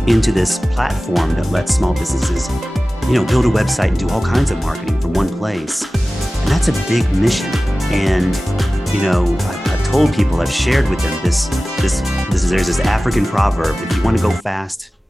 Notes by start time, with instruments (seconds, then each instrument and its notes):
Already playing: analog synth bass G1, analog synth pad F3 A3 C4 D4 F4, violin section C4 A5
0.10 clean electric guitar G4, kick, snare, closed hi-hat
0.23 clean electric guitar G4, closed hi-hat
0.37 analog synth bass G1, cross-stick, open hi-hat
0.50 clean electric guitar G4, closed hi-hat
0.63 clean electric guitar A4, kick, closed hi-hat
0.77 analog synth bass G1, closed hi-hat
0.89 analog synth bass G1, analog synth pad F3 A3 C4 D4 G4, clean electric guitar G3, cross-stick, open hi-hat
1.03 closed hi-hat
1.16 clean electric guitar G4, kick, snare, closed hi-hat
1.30 analog synth bass G1, clean electric guitar G4, closed hi-hat
1.43 open hi-hat
1.56 clean electric guitar D5, closed hi-hat
1.68 analog synth bass C2, analog synth pad E3 C4 D4 G4, violin section E4 D5 B5, clean electric guitar C5, kick, closed hi-hat
1.83 closed hi-hat
1.96 clean electric guitar C5, open hi-hat
2.09 analog synth bass C2, closed hi-hat
2.23 clean electric guitar C5, kick, snare, closed hi-hat
2.36 clean electric guitar C5, closed hi-hat
2.49 analog synth bass C2, open hi-hat
2.63 clean electric guitar C5, closed hi-hat
2.76 clean electric guitar D5, kick, closed hi-hat
2.89 closed hi-hat
3.01 analog synth bass C2, analog synth pad E3 C4 D4 B5, clean electric guitar C4, cross-stick, open hi-hat
3.16 cross-stick, closed hi-hat
3.29 clean electric guitar C5, kick, snare, closed hi-hat
3.42 analog synth bass C2, clean electric guitar C5, closed hi-hat
3.56 open hi-hat
3.69 clean electric guitar G5, closed hi-hat
3.81 analog synth bass F1, analog synth pad F3 A3 C4 G4 E5, clean electric guitar F4, violin section E5 A5, kick, closed hi-hat
3.95 closed hi-hat
4.08 clean electric guitar F4, open hi-hat
4.22 analog synth bass F1, closed hi-hat
4.35 clean electric guitar F4, kick, snare, closed hi-hat
4.48 clean electric guitar F4, closed hi-hat
4.62 analog synth bass F1, cross-stick, open hi-hat
4.75 clean electric guitar F4, closed hi-hat
4.88 clean electric guitar G4, kick, closed hi-hat
5.02 analog synth bass F1, closed hi-hat
5.14 analog synth bass F1, analog synth pad F3 A3 C4 E4 G4, clean electric guitar F3, cross-stick, open hi-hat
5.28 closed hi-hat
5.55 snare
5.68 snare
5.81 snare
5.94 analog synth bass G1, analog synth pad F3 A3 C4 D4 G4, violin section C4 A4 F5, clean electric guitar G4, kick, closed hi-hat, crash, downlifter, shaker
6.08 closed hi-hat, shaker
6.21 clean electric guitar G4, open hi-hat, shaker
6.34 analog synth bass G1, closed hi-hat, shaker
6.47 clean electric guitar G4, kick, snare, closed hi-hat, shaker
6.61 clean electric guitar G4, closed hi-hat, shaker
6.74 analog synth bass G1, trumpet section G4, open hi-hat, shaker
6.87 clean electric guitar G4, closed hi-hat, shaker
7.00 clean electric guitar A4, kick, closed hi-hat, shaker
7.14 closed hi-hat, shaker
7.26 analog synth bass G1, analog synth pad F3 A3 C4 D4 B4, clean electric guitar G3, cross-stick, open hi-hat, shaker
7.40 trumpet section G4, cross-stick, closed hi-hat, shaker
7.53 clean electric guitar G4, kick, snare, closed hi-hat, shaker
7.67 analog synth bass G1, clean electric guitar G4, closed hi-hat, shaker
7.80 trumpet section A4, open hi-hat, shaker
7.93 clean electric guitar D5, closed hi-hat, shaker
8.06 analog synth bass G1, analog synth pad F3 A3 C4 D4 F4, clean electric guitar G4, kick, closed hi-hat, shaker
8.20 snare, closed hi-hat, shaker
8.33 clean electric guitar G4, open hi-hat, shaker
8.46 analog synth bass G1, closed hi-hat, shaker
8.59 clean electric guitar G4, kick, snare, closed hi-hat, shaker
8.73 clean electric guitar G4, closed hi-hat, shaker
8.86 analog synth bass G1, trumpet section B4, open hi-hat, shaker
9.00 clean electric guitar G4, closed hi-hat, shaker
9.13 clean electric guitar A4, kick, closed hi-hat, shaker
9.26 analog synth bass G1, closed hi-hat, shaker
9.38 analog synth bass G1, analog synth pad F3 A3 C4 D4 G4, clean electric guitar G3, cross-stick, open hi-hat, shaker
9.53 trumpet section A4, closed hi-hat, shaker
9.66 clean electric guitar G4, kick, snare, closed hi-hat, shaker
9.79 analog synth bass G1, clean electric guitar G4, closed hi-hat, shaker
9.93 open hi-hat, shaker
10.06 clean electric guitar D5, closed hi-hat, shaker
10.18 analog synth bass C2, analog synth pad E3 C4 D4 G4, violin section D4 E5 B5, clean electric guitar C5, kick, closed hi-hat, shaker
10.32 closed hi-hat, shaker
10.46 clean electric guitar C5, open hi-hat, shaker
10.59 analog synth bass C2, closed hi-hat, shaker
10.72 clean electric guitar C5, kick, snare, closed hi-hat, shaker
10.85 clean electric guitar C5, closed hi-hat, shaker
10.99 analog synth bass C2, trumpet section G4, open hi-hat, shaker
11.12 clean electric guitar C5, closed hi-hat, shaker
11.25 clean electric guitar D5, kick, closed hi-hat, shaker
11.39 closed hi-hat, shaker
11.51 analog synth bass C2, analog synth pad E3 C4 D4 B5, clean electric guitar C4, cross-stick, open hi-hat, shaker
11.65 trumpet section G4, cross-stick, closed hi-hat, shaker
11.78 clean electric guitar C5, kick, snare, closed hi-hat, shaker
11.92 analog synth bass C2, clean electric guitar C5, closed hi-hat, shaker
12.05 trumpet section G4, open hi-hat, shaker
12.18 clean electric guitar G5, closed hi-hat, shaker
12.30 analog synth bass F1, analog synth pad F3 A3 C4 G4 E5, clean electric guitar F4, violin section A4, kick, closed hi-hat, shaker
12.45 snare, closed hi-hat, shaker
12.58 clean electric guitar F4, open hi-hat, shaker
12.71 analog synth bass F1, trumpet section E4, closed hi-hat, shaker
12.84 clean electric guitar F4, kick, snare, closed hi-hat, shaker
12.98 clean electric guitar F4, closed hi-hat, shaker
13.11 analog synth bass F1, open hi-hat, shaker
13.24 clean electric guitar F4, closed hi-hat, shaker
13.38 clean electric guitar G4, kick, closed hi-hat, shaker
13.51 analog synth bass F1, closed hi-hat, shaker
13.64 analog synth bass F1, analog synth pad F3 A3 C4 G4 E5, trumpet section A4, clean electric guitar C5, cross-stick, open hi-hat, shaker
13.78 clean electric guitar E4, closed hi-hat, shaker
13.91 clean electric guitar F4, kick, snare, closed hi-hat, shaker
14.04 analog synth bass F2, clean electric guitar F4, closed hi-hat, shaker
14.17 open hi-hat, shaker
14.30 clean electric guitar F5, closed hi-hat, shaker